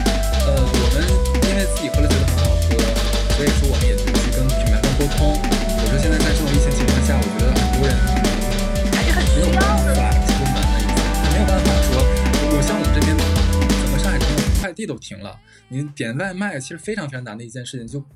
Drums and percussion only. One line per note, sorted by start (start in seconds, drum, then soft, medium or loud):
0.06 snare loud
0.06 closed hi-hat medium
0.06 ride medium
0.15 snare soft
0.15 closed hi-hat soft
0.23 closed hi-hat medium
0.23 open hi-hat medium
0.23 ride medium
0.32 snare medium
0.40 closed hi-hat medium
0.40 ride medium
0.57 kick medium
0.57 closed hi-hat medium
0.57 ride medium
0.66 snare soft
0.66 closed hi-hat soft
0.74 snare loud
0.74 snare medium
0.74 closed hi-hat loud
0.74 closed hi-hat medium
0.74 ride medium
0.78 snare loud
0.78 closed hi-hat medium
0.83 kick loud
0.83 snare loud
0.83 closed hi-hat soft
0.83 closed hi-hat medium
0.91 closed hi-hat medium
0.91 open hi-hat medium
0.91 ride medium
1.00 snare medium
1.08 kick loud
1.08 closed hi-hat loud
1.08 closed hi-hat medium
1.08 ride medium
1.25 closed hi-hat medium
1.25 ride medium
1.34 snare medium
1.34 closed hi-hat soft
1.42 snare loud
1.42 closed hi-hat loud
1.42 closed hi-hat medium
1.42 ride medium
1.51 snare soft
1.60 closed hi-hat medium
1.60 open hi-hat medium
1.60 ride medium
1.76 closed hi-hat loud
1.76 closed hi-hat medium
1.76 ride medium
1.94 kick loud
1.94 closed hi-hat medium
1.94 ride medium
2.03 closed hi-hat soft
2.10 snare loud
2.10 closed hi-hat medium
2.10 closed hi-hat loud
2.10 ride medium
2.20 kick medium
2.20 closed hi-hat soft
2.28 snare soft
2.28 closed hi-hat medium
2.28 open hi-hat medium
2.28 ride medium
2.37 snare medium
2.45 kick loud
2.45 closed hi-hat loud
2.45 open hi-hat medium
2.45 ride medium
2.62 closed hi-hat medium
2.62 ride medium
2.71 snare medium
2.71 closed hi-hat soft
2.79 snare loud
2.79 closed hi-hat loud
2.79 closed hi-hat medium
2.79 ride medium
2.88 snare soft
2.88 closed hi-hat soft
2.96 snare loud
2.96 closed hi-hat medium
2.96 open hi-hat medium
2.96 ride medium
3.05 snare medium
3.05 closed hi-hat soft
3.13 snare loud
3.13 closed hi-hat medium
3.13 closed hi-hat loud
3.13 ride medium
3.30 kick medium
3.30 snare loud
3.30 closed hi-hat medium
3.30 ride medium
3.39 snare soft
3.39 closed hi-hat soft
3.47 snare loud
3.47 closed hi-hat loud
3.47 closed hi-hat medium
3.47 ride medium
3.56 kick loud
3.56 closed hi-hat soft
3.64 closed hi-hat medium
3.64 open hi-hat medium
3.64 ride medium
3.73 snare medium
3.81 kick loud
3.81 closed hi-hat loud
3.81 closed hi-hat medium
3.81 ride medium
3.98 closed hi-hat medium
3.98 ride medium
4.07 snare medium
4.07 closed hi-hat soft
4.14 snare loud
4.14 closed hi-hat medium
4.14 ride medium
4.24 snare soft
4.32 closed hi-hat medium
4.32 open hi-hat medium
4.32 ride medium
4.49 closed hi-hat loud
4.49 closed hi-hat medium
4.49 ride medium
4.66 kick loud
4.66 closed hi-hat medium
4.66 ride medium
4.76 closed hi-hat soft
4.83 snare loud
4.83 closed hi-hat medium
4.83 closed hi-hat loud
4.83 ride medium
4.92 kick medium
4.92 closed hi-hat soft
5.00 snare medium
5.00 closed hi-hat medium
5.00 open hi-hat medium
5.00 ride medium
5.10 snare medium
5.17 kick loud
5.17 closed hi-hat loud
5.17 open hi-hat medium
5.17 ride medium
5.34 closed hi-hat medium
5.34 ride medium
5.44 snare medium
5.44 closed hi-hat soft
5.51 snare loud
5.51 closed hi-hat medium
5.51 ride medium
5.61 snare medium
5.61 closed hi-hat soft
5.69 closed hi-hat medium
5.69 open hi-hat medium
5.69 ride medium
5.77 snare medium
5.86 closed hi-hat medium
5.86 ride medium
6.03 kick medium
6.03 closed hi-hat medium
6.03 ride medium
6.12 snare soft
6.12 closed hi-hat soft
6.20 snare loud
6.20 snare medium
6.20 closed hi-hat medium
6.20 closed hi-hat loud
6.20 ride medium
6.24 snare medium
6.24 closed hi-hat medium
6.28 kick loud
6.28 snare loud
6.28 closed hi-hat soft
6.28 closed hi-hat medium
6.37 closed hi-hat medium
6.37 open hi-hat medium
6.37 ride medium
6.46 snare soft
6.54 kick loud
6.54 closed hi-hat medium
6.54 ride medium
6.71 closed hi-hat medium
6.71 ride medium
6.80 snare medium
6.80 closed hi-hat soft
6.88 snare loud
6.88 closed hi-hat medium
6.88 ride medium
6.97 snare medium
7.05 closed hi-hat medium
7.05 open hi-hat medium
7.05 ride medium
7.22 closed hi-hat medium
7.22 ride medium
7.39 kick loud
7.39 closed hi-hat medium
7.39 ride soft
7.48 closed hi-hat soft
7.56 snare loud
7.56 closed hi-hat medium
7.56 ride medium
7.65 kick medium
7.65 closed hi-hat soft
7.73 snare soft
7.73 closed hi-hat medium
7.73 open hi-hat medium
7.73 ride medium
7.82 snare medium
7.90 kick loud
7.90 closed hi-hat medium
7.90 open hi-hat medium
7.90 ride medium
8.07 closed hi-hat medium
8.07 ride medium
8.16 snare medium
8.16 closed hi-hat soft
8.24 snare loud
8.24 closed hi-hat medium
8.24 ride medium
8.33 snare soft
8.33 closed hi-hat soft
8.41 closed hi-hat medium
8.41 open hi-hat medium
8.41 ride medium
8.50 snare medium
8.50 closed hi-hat soft
8.59 closed hi-hat medium
8.59 closed hi-hat loud
8.59 ride medium
8.75 kick medium
8.75 closed hi-hat medium
8.75 ride medium
8.85 snare soft
8.85 closed hi-hat soft
8.93 snare loud
8.93 closed hi-hat medium
8.93 ride medium
8.97 snare medium
8.97 closed hi-hat medium
9.01 kick loud
9.01 snare medium
9.01 closed hi-hat soft
9.01 closed hi-hat medium
9.05 snare medium
9.05 closed hi-hat medium
9.10 closed hi-hat medium
9.10 open hi-hat medium
9.10 ride medium
9.19 snare medium
9.27 kick loud
9.27 closed hi-hat medium
9.27 ride medium
9.44 closed hi-hat medium
9.44 ride medium
9.53 snare medium
9.53 closed hi-hat soft
9.60 snare loud
9.60 closed hi-hat medium
9.60 ride medium
9.70 snare soft
9.78 closed hi-hat medium
9.78 open hi-hat medium
9.78 ride medium
9.95 closed hi-hat medium
9.95 ride medium
10.12 kick loud
10.12 closed hi-hat medium
10.12 ride medium
10.22 closed hi-hat soft
10.29 snare loud
10.29 closed hi-hat medium
10.29 ride medium
10.38 kick medium
10.38 closed hi-hat soft
10.46 snare soft
10.46 closed hi-hat medium
10.46 open hi-hat medium
10.46 ride medium
10.55 snare medium
10.63 kick loud
10.63 closed hi-hat loud
10.63 open hi-hat medium
10.63 ride medium
10.80 closed hi-hat medium
10.80 ride medium
10.88 snare medium
10.88 closed hi-hat soft
10.97 snare loud
10.97 closed hi-hat medium
10.97 ride medium
11.06 snare soft
11.06 closed hi-hat soft
11.14 closed hi-hat medium
11.14 open hi-hat medium
11.14 ride medium
11.23 snare medium
11.31 closed hi-hat medium
11.31 ride medium
11.48 kick medium
11.48 closed hi-hat medium
11.48 ride medium
11.57 snare soft
11.57 closed hi-hat soft
11.65 snare loud
11.65 snare medium
11.65 closed hi-hat medium
11.65 closed hi-hat loud
11.65 ride medium
11.70 snare medium
11.70 closed hi-hat medium
11.74 kick loud
11.74 snare loud
11.74 closed hi-hat medium
11.74 closed hi-hat soft
11.83 closed hi-hat medium
11.83 open hi-hat medium
11.83 ride medium
11.91 snare medium
11.99 kick loud
11.99 closed hi-hat medium
11.99 closed hi-hat loud
11.99 ride medium
12.17 closed hi-hat medium
12.17 ride medium
12.26 snare medium
12.26 closed hi-hat soft
12.33 snare loud
12.33 closed hi-hat loud
12.33 ride medium
12.43 snare soft
12.51 open hi-hat medium
12.51 ride medium
12.67 closed hi-hat medium
12.67 closed hi-hat loud
12.67 ride medium
12.84 kick loud
12.84 closed hi-hat medium
12.84 ride medium
13.02 snare loud
13.02 closed hi-hat medium
13.02 closed hi-hat loud
13.02 ride medium
13.10 kick medium
13.10 closed hi-hat soft
13.19 snare loud
13.19 snare soft
13.19 closed hi-hat medium
13.19 open hi-hat medium
13.19 ride medium
13.28 closed hi-hat soft
13.36 kick loud
13.36 snare loud
13.36 closed hi-hat loud
13.36 closed hi-hat medium
13.36 ride medium
13.53 closed hi-hat medium
13.53 ride medium
13.61 snare medium
13.61 closed hi-hat soft
13.69 snare loud
13.69 closed hi-hat medium
13.69 closed hi-hat loud
13.69 ride medium
13.78 snare soft
13.78 closed hi-hat soft
13.87 open hi-hat medium
13.87 ride medium
13.96 closed hi-hat soft
14.04 closed hi-hat medium
14.04 closed hi-hat loud
14.04 ride medium
14.21 kick medium
14.21 snare loud
14.21 closed hi-hat medium
14.21 ride medium
14.30 snare soft
14.38 snare loud
14.38 closed hi-hat loud
14.38 closed hi-hat medium
14.38 ride medium
14.47 kick loud
14.47 closed hi-hat soft
14.55 closed hi-hat medium
14.55 open hi-hat medium
14.55 ride medium